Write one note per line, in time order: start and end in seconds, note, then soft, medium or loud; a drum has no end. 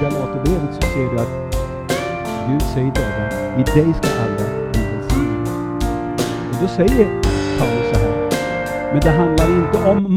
0.00 0.78 G2 medium
0.00 0.42 D3 soft
0.00 0.78 A#3 medium
0.00 0.78 D4 medium
0.00 0.86 D5 medium
0.10 0.80 G3 soft
0.10 closed hi-hat soft
0.46 0.81 D3 soft
0.46 kick medium
0.46 closed hi-hat medium
0.82 2.92 F2 medium
0.82 1.85 C5 medium
0.82 kick medium
0.82 closed hi-hat medium
1.18 2.56 C3 soft
1.18 closed hi-hat soft
1.52 2.92 C4 medium
1.52 kick medium
1.52 closed hi-hat medium
1.88 2.92 F4 medium
1.88 2.57 D5 medium
1.88 snare loud
1.88 closed hi-hat medium
2.25 2.94 A3 soft
2.25 snare soft
2.25 closed hi-hat soft
2.60 2.95 C3 soft
2.60 kick medium
2.60 closed hi-hat medium
2.95 5.06 C2 medium
2.95 3.69 C5 loud
2.95 kick medium
2.95 closed hi-hat medium
3.31 4.70 G2 soft
3.31 closed hi-hat soft
3.66 5.06 D#3 medium
3.66 3.77 A#4 medium
3.66 kick medium
3.66 closed hi-hat medium
4.03 5.07 G3 medium
4.03 4.70 A4 medium
4.03 snare medium
4.03 closed hi-hat medium
4.38 5.08 C3 soft
4.38 closed hi-hat soft
4.74 5.09 G2 soft
4.74 5.11 G4 medium
4.74 kick medium
4.74 closed hi-hat medium
5.10 6.16 A#2 medium
5.10 6.49 D4 medium
5.10 kick medium
5.10 closed hi-hat medium
5.45 6.85 F3 soft
5.45 closed hi-hat soft
5.81 6.52 A#3 medium
5.81 kick medium
5.81 closed hi-hat medium
6.18 7.21 A#2 medium
6.18 snare loud
6.18 closed hi-hat medium
6.53 7.22 A#3 medium
6.53 closed hi-hat soft
6.88 7.24 F3 soft
6.88 7.63 G4 medium
6.88 kick medium
6.88 closed hi-hat medium
7.23 9.34 G1 medium
7.23 9.34 G2 medium
7.23 kick loud
7.23 crash loud
7.58 8.31 A#3 medium
7.58 closed hi-hat medium
7.63 8.28 A#4 loud
7.94 8.66 D4 medium
7.94 kick medium
7.94 closed hi-hat medium
8.31 9.01 A#3 medium
8.31 9.06 C5 medium
8.31 snare loud
8.31 closed hi-hat medium
8.66 9.36 D4 medium
8.66 closed hi-hat medium
9.02 9.37 A#3 medium
9.02 kick medium
9.02 closed hi-hat medium
9.06 9.40 A#4 medium
9.38 10.00 F1 medium
9.38 10.00 F2 medium
9.38 10.00 A4 loud
9.38 kick loud
9.38 closed hi-hat medium
9.73 10.00 F3 medium
9.73 closed hi-hat soft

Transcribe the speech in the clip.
Galaterbrevet så ser du att Gud säger till Abraham, i dig ska alla bli välsignade. Och då säger Paulus så här, men det handlar inte om